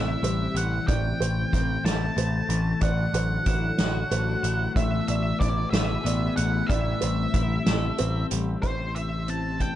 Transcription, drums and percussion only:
0.24 closed hi-hat medium
0.56 closed hi-hat medium
0.88 kick loud
0.88 closed hi-hat medium
1.22 closed hi-hat medium
1.53 kick medium
1.53 closed hi-hat medium
1.86 snare medium
1.86 closed hi-hat medium
2.18 closed hi-hat medium
2.50 closed hi-hat medium
2.81 kick medium
2.81 closed hi-hat medium
3.14 closed hi-hat medium
3.46 kick medium
3.46 closed hi-hat medium
3.78 snare medium
3.78 closed hi-hat medium
4.11 closed hi-hat medium
4.44 closed hi-hat medium
4.76 kick loud
4.76 closed hi-hat medium
5.08 closed hi-hat medium
5.41 kick medium
5.41 closed hi-hat medium
5.73 snare loud
5.73 closed hi-hat medium
6.06 closed hi-hat medium
6.37 closed hi-hat medium
6.70 kick loud
6.70 closed hi-hat medium
7.01 closed hi-hat medium
7.34 kick medium
7.34 closed hi-hat medium
7.66 snare loud
7.66 closed hi-hat medium
7.98 closed hi-hat medium
8.31 closed hi-hat medium
8.63 kick medium
8.63 closed hi-hat medium
8.96 closed hi-hat soft
9.28 closed hi-hat soft
9.60 kick soft
9.60 closed hi-hat medium

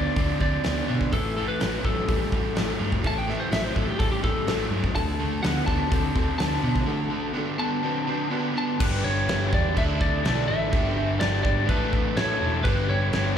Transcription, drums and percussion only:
0.16 kick loud
0.16 open hi-hat medium
0.41 kick medium
0.64 snare loud
0.64 open hi-hat medium
1.01 kick medium
1.13 kick medium
1.13 open hi-hat medium
1.60 snare loud
1.60 open hi-hat medium
1.85 kick medium
2.09 kick loud
2.09 open hi-hat medium
2.32 kick medium
2.56 snare loud
2.56 open hi-hat medium
2.92 kick medium
3.04 kick loud
3.04 open hi-hat medium
3.29 snare soft
3.52 snare loud
3.52 open hi-hat medium
3.76 kick medium
4.00 kick loud
4.00 open hi-hat medium
4.24 kick medium
4.47 snare loud
4.47 open hi-hat medium
4.84 kick medium
4.95 kick loud
4.95 open hi-hat medium
5.44 snare loud
5.44 open hi-hat medium
5.68 kick medium
5.92 kick loud
5.92 open hi-hat medium
6.16 kick medium
6.40 snare loud
6.40 open hi-hat medium
6.76 kick medium
8.80 kick loud
8.80 crash loud
8.80 crash medium
9.29 snare loud
9.29 crash medium
9.53 kick medium
9.77 kick medium
9.77 crash medium
10.01 kick medium
10.25 snare loud
10.25 crash medium
10.72 kick loud
10.72 crash medium
11.20 snare loud
11.20 crash medium
11.45 kick medium
11.69 kick loud
11.69 crash medium
11.93 kick medium
12.17 snare loud
12.17 crash medium
12.65 kick loud
12.65 crash medium
13.13 snare loud
13.13 crash medium

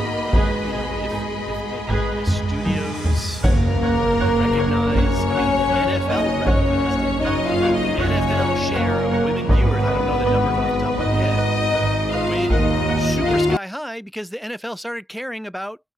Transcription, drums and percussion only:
0.33 taiko medium
1.89 taiko medium
2.27 taiko low-mid medium
2.66 taiko high medium
3.05 taiko low medium
3.44 taiko loud
4.95 taiko medium
6.46 taiko loud
7.98 taiko medium
9.49 taiko loud
11.00 taiko medium
12.50 taiko medium

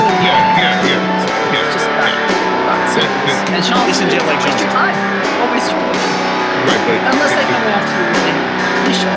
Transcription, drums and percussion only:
0.09 kick loud
0.09 crash medium
0.55 crash medium
0.70 snare soft
0.82 snare loud
0.82 crash medium
1.28 kick loud
1.28 crash loud
1.55 crash medium
2.01 crash medium
2.28 snare loud
2.28 crash medium
2.74 crash medium
3.01 kick loud
3.01 crash medium
3.47 kick loud
3.47 crash medium
3.74 snare loud
3.74 crash medium
4.20 kick loud
4.20 crash medium
4.47 kick loud
4.47 crash medium
4.93 crash medium
5.22 snare medium
5.67 mid tom medium
5.80 floor tom medium
5.94 kick loud
5.94 crash loud
5.94 crash medium
6.39 crash medium
6.67 snare loud
6.67 crash medium
7.12 kick loud
7.12 crash loud
7.41 crash medium
7.86 crash medium
8.13 snare loud
8.13 crash medium
8.59 crash medium
8.74 snare soft
8.86 kick loud
8.86 crash loud

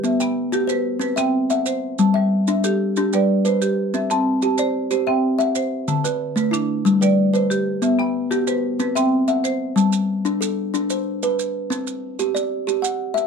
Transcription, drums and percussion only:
0.04 maracas medium
0.20 maracas medium
0.53 maracas medium
0.69 maracas medium
1.01 maracas medium
1.17 maracas medium
1.50 maracas medium
1.66 maracas medium
1.99 maracas medium
2.47 maracas medium
2.64 maracas medium
2.96 maracas medium
3.13 maracas medium
3.45 maracas medium
3.62 maracas medium
3.94 maracas medium
4.11 maracas medium
4.42 maracas medium
4.58 maracas medium
4.91 maracas medium
5.40 maracas medium
5.55 maracas medium
5.88 maracas soft
6.05 maracas medium
6.37 maracas medium
6.53 maracas medium
6.86 maracas medium
7.02 maracas medium
7.35 maracas medium
7.51 maracas medium
7.82 maracas medium
8.32 maracas medium
8.47 maracas medium
8.80 maracas medium
8.96 maracas medium
9.28 maracas soft
9.45 maracas medium
9.77 maracas medium
9.92 maracas medium
10.26 maracas medium
10.42 maracas medium
10.74 maracas medium
10.90 maracas medium
11.23 maracas medium
11.39 maracas medium
11.72 maracas medium
11.87 maracas medium
12.19 maracas medium
12.36 maracas medium
12.68 maracas medium
12.84 maracas medium
13.17 maracas medium

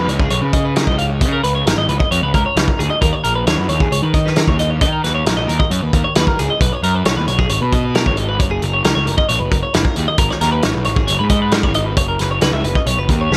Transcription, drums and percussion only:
0.09 closed hi-hat medium
0.20 kick medium
0.30 closed hi-hat medium
0.53 kick medium
0.53 closed hi-hat medium
0.76 snare loud
0.76 closed hi-hat medium
0.87 kick medium
0.98 closed hi-hat medium
1.21 kick loud
1.21 closed hi-hat loud
1.44 closed hi-hat medium
1.67 snare loud
1.67 closed hi-hat loud
1.89 closed hi-hat medium
2.00 kick medium
2.12 closed hi-hat medium
2.34 kick medium
2.34 closed hi-hat medium
2.56 snare loud
2.56 closed hi-hat medium
2.68 kick medium
2.80 closed hi-hat medium
3.02 kick loud
3.02 closed hi-hat medium
3.24 closed hi-hat medium
3.47 snare loud
3.47 closed hi-hat medium
3.69 closed hi-hat medium
3.80 kick medium
3.92 closed hi-hat medium
4.14 kick medium
4.14 closed hi-hat medium
4.27 snare soft
4.36 snare loud
4.36 closed hi-hat medium
4.48 kick medium
4.59 closed hi-hat medium
4.81 kick loud
4.81 closed hi-hat medium
5.04 snare soft
5.04 closed hi-hat medium
5.26 snare loud
5.26 closed hi-hat loud
5.49 closed hi-hat medium
5.60 kick medium
5.71 closed hi-hat medium
5.93 kick medium
5.93 closed hi-hat medium
6.15 snare loud
6.15 closed hi-hat medium
6.27 kick medium
6.39 closed hi-hat medium
6.61 kick loud
6.61 closed hi-hat medium
6.83 closed hi-hat medium
7.05 snare loud
7.05 closed hi-hat medium
7.28 closed hi-hat medium
7.39 kick medium
7.49 closed hi-hat medium
7.72 kick medium
7.72 closed hi-hat medium
7.95 snare loud
7.95 closed hi-hat medium
8.06 kick medium
8.17 closed hi-hat medium
8.40 kick loud
8.40 closed hi-hat medium
8.62 closed hi-hat medium
8.84 snare loud
8.84 closed hi-hat loud
9.07 closed hi-hat medium
9.18 kick medium
9.29 closed hi-hat medium
9.52 kick medium
9.52 closed hi-hat medium
9.74 snare loud
9.74 closed hi-hat loud
9.85 kick medium
9.96 closed hi-hat medium
10.18 kick loud
10.18 closed hi-hat loud
10.31 snare soft
10.41 snare soft
10.41 closed hi-hat medium
10.62 snare loud
10.62 closed hi-hat medium
10.84 closed hi-hat medium
10.96 kick medium
11.08 closed hi-hat medium
11.29 kick medium
11.29 closed hi-hat medium
11.51 snare loud
11.51 closed hi-hat medium
11.63 kick medium
11.74 closed hi-hat medium
11.97 kick loud
11.97 closed hi-hat medium
12.19 snare soft
12.19 closed hi-hat medium
12.41 snare loud
12.41 closed hi-hat loud
12.64 closed hi-hat medium
12.75 kick medium
12.86 closed hi-hat loud
13.09 kick medium
13.09 closed hi-hat medium
13.32 snare medium

